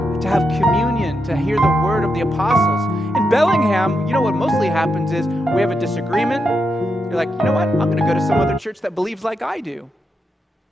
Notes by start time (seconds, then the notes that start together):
Already playing: D#2 F#4 A#4
0.02 A#2
0.31 D#3 F#5
0.63 C#2 A#5
0.67 F5
0.99 G#2
1.31 C#3
1.57 C6
1.62 D#2 G5
1.95 A#2
2.24 D#3
2.51 C#6
2.55 G#2 F5
2.88 F3
3.15 A#5
3.19 G#3
3.48 C6
3.52 G#2 D#5
3.86 D#3
4.13 A#5
4.19 C4
4.48 G#2 G#5
4.53 C5
4.85 D#3
5.18 C4
5.47 F5
5.51 A#2 D5
5.84 F3
6.13 D4 G#5
6.46 A#2 A#4 F5
6.80 F#3
7.12 F#4
7.40 G#2 D#5
7.44 C5
7.73 D#3
8.01 G#5
8.05 C4
8.32 G#4 F5
8.37 C#2